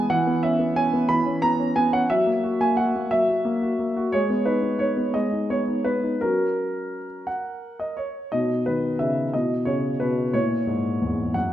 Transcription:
Already playing: B3 G#5
0.10 E3 F#5
0.27 B3
0.43 C#4 E5
0.59 B3
0.76 C#4 G#5
0.93 B3
1.09 E3 B5
1.26 C#4
1.42 B3 A#5
1.60 C#4
1.76 B3 G#5
1.93 C#4 F#5
2.10 F#3 E5
2.26 A#3
2.43 F#4
2.61 A#3 G#5
2.77 F#4 F#5
2.96 A#3
3.11 F#3 E5
3.29 F#4
3.45 A#3
3.62 F#4
3.79 A#3
3.97 F#4
4.12 G#3 C#5
4.30 B3
4.45 D#4 B4
4.62 B3
4.79 D#4 C#5
4.97 B3
5.14 G#3 D#5
5.32 D#4
5.50 B3 C#5
5.67 D#4
5.84 B3 B4
6.03 D#4
6.21 F#3 C#4 F#4 A#4
7.27 F#5
7.80 D#5
7.97 C#5
8.32 B2 D#4 D#5
8.66 D#3 B4
8.99 C#3 E5
9.33 B2 E4 D#5
9.65 C#3 C#5
10.00 B2 B4
10.33 A#2 E4 C#5
10.67 G#2
11.01 E2
11.34 F#2 F#5

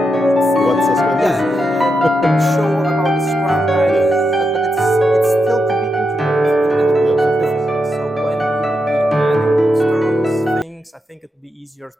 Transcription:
Already playing: B1 B3 C#4 B4 C#5 D#5 A5 B5
0.13 C#4 C#5
0.36 A5
0.55 D#4 C#6
0.77 A5
0.97 C#2 F5
1.18 D#5
1.38 D#4 B4
1.58 F5
1.80 B5
2.01 F5
2.22 D#2 F5
2.43 C#5
2.63 G4
2.84 F5
3.05 G5
3.27 F5
3.48 G2 F#5
3.68 C#5
3.89 G4
4.11 F#5
4.33 G5
4.55 F#5
4.77 A2 F#5
5.01 C#5
5.23 G4
5.46 F#5
5.69 G5
5.93 F#5
6.18 D2 E5
6.44 D5
6.70 A2 F#4
6.95 E5
7.18 F#5
7.43 E5
7.68 D5
7.92 E5
8.16 D5
8.40 F#5
8.63 E5
8.87 D5
9.11 D2
9.34 A2
9.58 E4
9.80 F#4
10.01 B4
10.24 E5
10.46 F#5

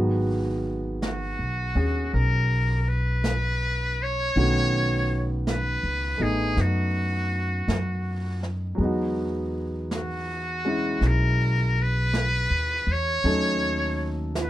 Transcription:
Already playing: G#1 D#3 F#3 G#3 B3 F#4
1.02 F#4, brush sweep, snare, hi-hat pedal
1.39 B1
1.75 D#2 C#4 G#4
2.14 B1 A#4, brush sweep
2.80 A#4
2.88 B4
3.24 brush sweep, snare, hi-hat pedal
4.03 C#5
4.36 B1 D#3 A3 B3 C#4 F#4, brush sweep
5.47 B4, brush sweep, snare, hi-hat pedal
5.83 C#2
6.17 A1 A3 B3 D#4
6.22 G#4
6.57 F#2 F#4, brush sweep, snare
7.68 F#2, brush sweep, snare, hi-hat pedal
8.43 snare
8.75 E2 F#3 G#3
8.80 B3 D#4, brush sweep
8.85 F#4
9.91 brush sweep, snare, hi-hat pedal
9.96 F#4
10.65 G#3 C#4 E4
11.01 B1, brush sweep, snare
11.07 A#4
11.82 B4
12.13 brush sweep, snare, hi-hat pedal
12.50 D#2
12.87 E2
12.92 C#5
13.24 D#2 F#3 A3 C#4 D#4 A4, brush sweep
14.35 brush sweep, snare, hi-hat pedal
14.41 B4

